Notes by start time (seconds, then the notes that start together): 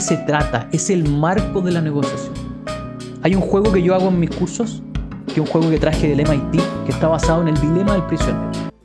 Already playing: D#3 G#3 C#4
0.08 B3 E5, closed hi-hat
0.40 D#5, kick, closed hi-hat
0.72 F#4, closed hi-hat
1.05 kick, closed hi-hat
1.36 B1 D#3 G#3 C#4 D#5, kick, closed hi-hat
1.69 B2 D#4, closed hi-hat
2.02 C#5, snare, closed hi-hat
2.35 B1 B3, closed hi-hat
2.67 B1 D#5, closed hi-hat
2.84 B2
3.00 F#4, closed hi-hat
3.32 B1, kick, closed hi-hat
3.49 B1
3.64 B1 D#3 G#3 C#4 C#5, kick, closed hi-hat
3.81 B2
3.97 D#4, snare
4.14 B1
4.30 snare
4.62 B3, mid tom
4.95 kick
5.11 mid tom
5.27 F#4, snare
5.44 snare
5.60 snare
5.77 kick
5.91 B1 E3 A3 C#4 E4 F#4, kick, closed hi-hat, shaker
6.25 E4 D#5, kick, closed hi-hat
6.41 B1
6.58 C#5, snare, closed hi-hat, shaker
6.75 G#2
6.91 B1, closed hi-hat, shaker
7.23 F#4 B4, kick, closed hi-hat
7.55 B1 F#4, kick, closed hi-hat, shaker
7.72 B2
7.87 A1 C#5, kick, closed hi-hat
8.20 E3 A3 C#4 F#4 D#5, kick, closed hi-hat, shaker
8.52 E4, snare, closed hi-hat